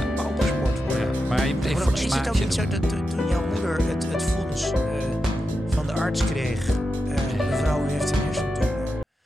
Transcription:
Already playing: D2 D3 G3 B3 F#4 G4 D5 E5
0.17 closed hi-hat, tambourine
0.39 D2 E4 C5, kick, snare, clap, closed hi-hat, tambourine
0.53 floor tom, tambourine
0.65 C2 E3 G3 C4, kick, snare, floor tom, tambourine, crash
0.87 C2 E3 G3 C4 G4, closed hi-hat, tambourine
1.14 closed hi-hat, tambourine
1.25 closed hi-hat, tambourine
1.38 kick, snare, clap, closed hi-hat, tambourine
1.62 C2, closed hi-hat, floor tom, tambourine
1.74 tambourine
1.86 kick, closed hi-hat, tambourine
1.99 closed hi-hat
2.10 closed hi-hat, tambourine
2.34 A1, kick, snare, tambourine
2.46 tambourine
2.58 D2, mid tom, tambourine
2.71 floor tom
2.83 E2 E3 G3 B3 G4, kick, closed hi-hat
3.07 closed hi-hat
3.18 D4 B4, closed hi-hat
3.31 E2, kick, closed hi-hat
3.56 closed hi-hat
3.78 E2 E3 G3 B3 E4 B4, kick, closed hi-hat
4.03 closed hi-hat
4.14 F#4 D5
4.28 kick, closed hi-hat
4.52 G1, closed hi-hat
4.62 G4 E5
4.74 A1 E3 A3 C4 E4 C5, kick, closed hi-hat
5.00 closed hi-hat
5.12 closed hi-hat
5.24 A1, kick, snare, clap, closed hi-hat
5.48 closed hi-hat, floor tom
5.72 A1, kick, closed hi-hat
5.84 closed hi-hat
5.96 E3 A3 C4, closed hi-hat
6.20 kick, snare, clap, closed hi-hat
6.33 floor tom
6.45 F#1, snare, closed hi-hat, floor tom
6.68 G1 D3 G3 B3, kick, closed hi-hat
6.93 closed hi-hat
7.05 closed hi-hat
7.17 G1, kick, snare, clap, closed hi-hat
7.40 F#4 D5, closed hi-hat, floor tom
7.52 G4 E5
7.65 G1 D3 G3 B3, kick, closed hi-hat
7.89 closed hi-hat
8.00 F#4 D5
8.14 kick, snare, clap, closed hi-hat
8.26 floor tom
8.37 G1 F#4 D5, closed hi-hat, floor tom
8.61 A1 E3 A3 C4 E4 C5, kick, closed hi-hat
8.86 closed hi-hat

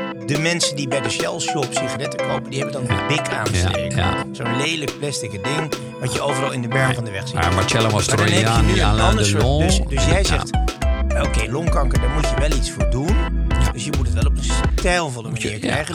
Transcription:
Already playing: C3 A3 C4 E4 A4 B4
0.35 D5, snare
0.63 C5
0.91 C4 E4 A4 B4 E5
1.05 cross-stick
1.20 snare
1.48 F#5
1.63 snare
1.76 G3 C4 E4 G4 C5 E5
2.05 D5
2.19 C4 E4 G4 C5
2.62 D5
2.89 D4 E4 G4 B4
3.18 D4 E4 G4 B4 E5
3.32 cross-stick
3.46 snare
3.74 D5
4.03 C3 A3 C4 E4 A4 B4
4.45 C4 E4 A4 B4
4.88 snare
5.44 C4 E4 A4 B4
5.58 cross-stick
5.72 snare
6.15 snare
6.29 G3 C4 E4 G4 C5
6.71 C4 E4 G4 C5
7.42 D4 E4 G4 B4, snare
7.52 snare
7.61 snare
7.71 D4 E4 G4 B4, snare
7.80 snare
7.90 snare
7.99 snare
8.09 snare
8.18 snare
8.28 snare
8.37 snare
8.46 snare
8.55 A1 C3 A3 B3 C4 E4 A4 B4, kick, closed hi-hat, crash
8.98 B1 C4 E4 A4 B4 C5, kick
9.12 closed hi-hat
9.41 E2 D5, kick, snare
9.69 A1 C5, kick, closed hi-hat
9.97 C4 E4 A4 B4 E5
10.11 G1, kick, cross-stick
10.25 snare, closed hi-hat
10.54 A1 F#5
10.68 snare
10.81 C2 G3 C4 E4 G4 C5 E5, kick, closed hi-hat
11.10 D5
11.24 B1 C4 E4 G4 C5, kick
11.39 closed hi-hat
11.67 G1 D5
11.95 G1 B3 D4 E4 G4 B4, kick, closed hi-hat
12.23 D4 E4 G4 B4 E5, snare
12.38 F#1, cross-stick
12.52 snare, closed hi-hat
12.80 G1 D5
13.08 A1 C3 A3 C4 E4 A4 B4, kick, closed hi-hat
13.51 B1 C4 E4 A4 B4, kick
13.65 closed hi-hat
13.93 E2, kick, snare
14.22 A1, kick, closed hi-hat
14.50 C4 E4 A4 B4
14.64 G1, kick, cross-stick
14.78 snare, closed hi-hat

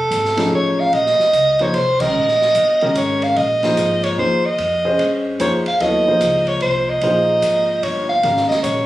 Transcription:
Already playing: A4
0.11 G#1, hi-hat pedal, ride
0.25 snare
0.37 F3 A3 C#4 D#4 G#4, snare, ride
0.51 A1
0.55 C#5
0.80 F5
0.93 A#1 D#5, ride
1.06 snare
1.19 muted upright bass stroke, snare
1.33 C#2, hi-hat pedal, ride
1.59 F3 A#3 D#4 G#4 C5 C#5, ride
1.74 C2 C5, ride
2.00 D#3 G#3 C#4 G4 A#4 D#5, kick, crash
2.15 A#1
2.28 snare
2.42 snare
2.55 G1, hi-hat pedal, ride
2.81 D#3 G#3 C#4 G4 A#4, ride
2.95 G#1 C#5, hi-hat pedal, ride
3.22 F5, ride
3.36 A#1 D#5, ride
3.63 F3 A#3 D#4 G#4 C5, snare, ride
3.76 G#1, hi-hat pedal, ride
4.04 C#5, ride
4.17 D#2 F3 A#3 D#4 G#4 C5
4.46 D#5
4.58 F2, ride
4.85 C#4 G4 G#4 C5 D#5
4.99 G2, ride
5.40 F2 F3 A#3 D#4 G#4 C5 C#5, hi-hat pedal, ride
5.66 F5, ride
5.80 D#2 F#3 B3 E4 A4 C#5 D#5, ride
6.08 F3 A#3 D#4 G#4 C5
6.21 C#2, hi-hat pedal, ride
6.47 C#5, ride
6.61 C2 C5, ride
6.89 D#5
7.01 A#1 F3 A#3 D#4 G#4 C5, ride
7.42 G#1, hi-hat pedal, ride
7.83 G1 C#5, ride
8.09 F5
8.23 G#1 D#3 G#3 C#4 G4 A#4, ride
8.37 snare
8.48 D#5, snare
8.63 A#1 C#5, hi-hat pedal, ride

